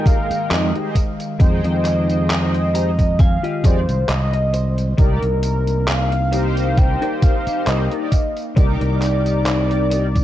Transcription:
Already playing: ambient pad D#3 G#3 G5, analog polysynth G#3 D#4 A#4 G5, clean electric guitar F4 G4 G#4 D#5
0.06 soft synth lead F5, kick, closed hi-hat, tambourine
0.31 muted fretless electric bass stroke, closed hi-hat, tambourine
0.50 fretless electric bass F2, soft synth lead D#5, muted clean electric guitar stroke, clap, closed hi-hat, tambourine
0.74 analog polysynth D#4 G4 G#4 C5, muted clean electric guitar stroke, closed hi-hat
0.95 muted clean electric guitar stroke, kick, closed hi-hat, tambourine
1.20 closed hi-hat, tambourine
1.39 fretless electric bass F2, analog polysynth D#4 G#4 C5 G5, soft synth lead D#5, muted clean electric guitar stroke, kick, closed hi-hat, tambourine
1.64 fretless electric bass F2, muted clean electric guitar stroke, closed hi-hat
1.85 clap, closed hi-hat, tambourine
2.10 closed hi-hat, tambourine
2.30 clap, closed hi-hat, tambourine
2.54 muted clean electric guitar stroke, closed hi-hat
2.74 analog polysynth D#4 G4 G#4 C5, clean electric guitar A#5, muted clean electric guitar stroke, closed hi-hat, tambourine
2.98 muted clean electric guitar stroke, kick, closed hi-hat, tambourine
3.19 soft synth lead F5, clean electric guitar G#5, kick, closed hi-hat, tambourine
3.43 clean electric guitar F4 G4 G#4 D#5 G5, closed hi-hat
3.63 fretless electric bass F2, analog polysynth D#4 G4 G#4 D5, soft synth lead C5, clean electric guitar F5, kick, closed hi-hat, tambourine
3.89 fretless electric bass C2, closed hi-hat, tambourine
4.08 fretless electric bass C2, clean electric guitar D#5, soft synth lead D#5, muted clean electric guitar stroke, clap, closed hi-hat, tambourine
4.33 clean electric guitar D#5, muted clean electric guitar stroke, closed hi-hat
4.53 clean electric guitar C5, muted clean electric guitar stroke, closed hi-hat, tambourine
4.78 closed hi-hat, tambourine
4.98 fretless electric bass C2, ambient pad A#3 D#4, analog polysynth D#4 G4 A#4 D5, soft synth lead A#4, muted clean electric guitar stroke, kick, closed hi-hat, tambourine
5.22 fretless electric bass C2, muted clean electric guitar stroke, closed hi-hat
5.43 closed hi-hat, tambourine
5.67 closed hi-hat, tambourine
5.88 soft synth lead F5, clap, closed hi-hat, tambourine
6.12 muted clean electric guitar stroke, closed hi-hat
6.32 analog polysynth D#4 G4 A#4 C5, muted clean electric guitar stroke, closed hi-hat, tambourine
6.57 muted clean electric guitar stroke, closed hi-hat, tambourine
6.77 soft synth lead G5, kick, closed hi-hat, tambourine
7.01 clean electric guitar D#4 A#4 C5 D5, closed hi-hat
7.22 soft synth lead F5, kick, closed hi-hat, tambourine
7.47 muted fretless electric bass stroke, closed hi-hat, tambourine
7.66 fretless electric bass C2, soft synth lead D#5, muted clean electric guitar stroke, clap, closed hi-hat, tambourine
7.91 analog polysynth D#4 G4 A#4 D5, muted clean electric guitar stroke, closed hi-hat
8.12 muted clean electric guitar stroke, kick, closed hi-hat, tambourine
8.37 closed hi-hat, tambourine
8.55 fretless electric bass C2, ambient pad C4, analog polysynth D#4 G4 A#4 D6, soft synth lead D5, muted clean electric guitar stroke, kick, closed hi-hat, tambourine
8.81 fretless electric bass C2, muted clean electric guitar stroke, closed hi-hat
9.02 clap, closed hi-hat, tambourine
9.26 closed hi-hat, tambourine
9.46 clap, closed hi-hat, tambourine
9.70 muted clean electric guitar stroke, closed hi-hat
9.90 analog polysynth D#4 G4 A#4 D5, muted clean electric guitar stroke, closed hi-hat, tambourine
10.15 muted clean electric guitar stroke, kick, closed hi-hat, tambourine

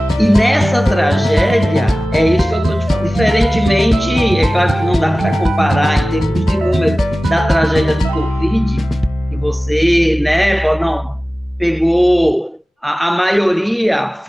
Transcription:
Already playing: fingered electric bass C2, clean electric guitar G3 E4 G4 C5
0.09 flute D5, clean electric guitar D5, snare, low agogo, shekere
0.22 fingered electric bass G2, snare, high conga
0.34 clean electric guitar C5, flute E5, kick, snare, low agogo, shekere
0.49 clean electric guitar A4
0.60 clean electric guitar G3 G4, flute D5, snare, low conga, shekere
0.74 clean electric guitar A4
0.85 clean electric guitar G4, flute C5, kick, snare, low agogo, shekere
1.11 fingered electric bass G2, clean electric guitar E4 A4, flute E5, snare, high conga, shekere
1.24 snare, low agogo
1.37 clean electric guitar G3 B4, kick, shekere
1.50 clean electric guitar C5, high conga
1.62 clean electric guitar A4 C5, low conga, shekere
1.76 clean electric guitar G4, snare, low agogo, shekere
1.88 fingered electric bass A1, clean electric guitar A2 A4 C5, muted clean electric guitar stroke, kick, snare, shekere
2.13 clean electric guitar A4, flute E5, snare, low agogo, shekere
2.26 fingered electric bass E2, high conga
2.38 clean electric guitar C5, flute F5, kick, snare, low agogo, shekere
2.52 clean electric guitar E5
2.63 clean electric guitar C5, flute E5, snare, low conga, shekere
2.88 fingered electric bass G1, clean electric guitar G3 B4 D5, flute D5, kick, snare, low agogo, shekere
3.14 fingered electric bass D2, flute F5, high conga, shekere
3.28 clean electric guitar A4, snare, low agogo
3.41 clean electric guitar B4, kick, shekere
3.55 high conga
3.65 clean electric guitar G4 D5, low conga, shekere
3.79 snare, low agogo, shekere
3.91 fingered electric bass C2, clean electric guitar C3 E4 G4 C5 E5, kick, snare, shekere
4.16 clean electric guitar D5, flute G5, snare, low agogo, shekere
4.29 fingered electric bass G2, high conga
4.42 clean electric guitar C5, flute A5, kick, snare, low agogo, shekere
4.56 clean electric guitar A4
4.68 clean electric guitar G3 G4, flute G5, low conga, shekere
4.82 clean electric guitar A4
4.93 clean electric guitar G4, flute E5, muted clean electric guitar stroke, kick, snare, low agogo, shekere
5.19 fingered electric bass G2, clean electric guitar E4 A4, flute G5, high conga, shekere
5.32 snare, low agogo
5.45 clean electric guitar G3 B4, kick, shekere
5.58 clean electric guitar C5, high conga
5.70 clean electric guitar A4 C5, low conga, shekere
5.83 clean electric guitar G4, snare, low agogo, shekere
5.95 fingered electric bass A1, clean electric guitar A2 E4 A4 C5, kick, snare, shekere
6.10 snare
6.21 clean electric guitar A4, low agogo, shekere
6.35 fingered electric bass E2, snare, high conga, shekere
6.47 clean electric guitar C5, flute D5, kick, snare, low agogo, shekere
6.61 clean electric guitar E5
6.72 clean electric guitar C4, flute E5, muted clean electric guitar stroke, snare, low conga, shekere
6.86 snare, high conga
6.98 fingered electric bass G1, clean electric guitar G3 B4 D5, flute D5, kick, low agogo, shekere
7.12 snare
7.24 fingered electric bass D2, clean electric guitar B4, snare, high conga, shekere
7.37 clean electric guitar A4, low agogo, shekere
7.49 clean electric guitar B4, kick, snare, shekere
7.63 snare, high conga
7.75 clean electric guitar G4 D5, snare, low conga, shekere
7.87 snare, low agogo, shekere
8.00 fingered electric bass C2, clean electric guitar C3, muted clean electric guitar stroke, kick, crash, high conga, low agogo, shekere
8.05 clean electric guitar E5 G5
8.10 clean electric guitar G3 C6
8.20 clean electric guitar E4
8.30 clean electric guitar G4
8.40 muted clean electric guitar stroke
8.77 clean electric guitar C5, snare
8.84 clean electric guitar E5
8.91 snare
9.03 kick

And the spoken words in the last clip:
E nessa tragédia, é isso que eu estou te falando. Diferentemente, é claro que não dá para comparar em termos de número da tragédia do Covid, que você, né, não, pegou a, a, maioria